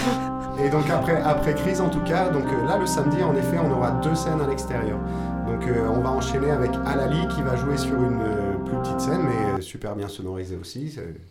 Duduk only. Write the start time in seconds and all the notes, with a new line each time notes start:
0.00 C4
0.57 C4
1.19 D4
2.44 D#4
3.06 D4
3.67 C4
4.89 A#3
8.71 C4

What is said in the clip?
Et donc après, après crise en tout cas, donc euh, là le samedi en effet on aura deux scènes à l'extérieur. Donc euh, on va enchaîner avec Alali qui va jouer sur une euh, plus petite scène mais euh, super bien sonorisée aussi.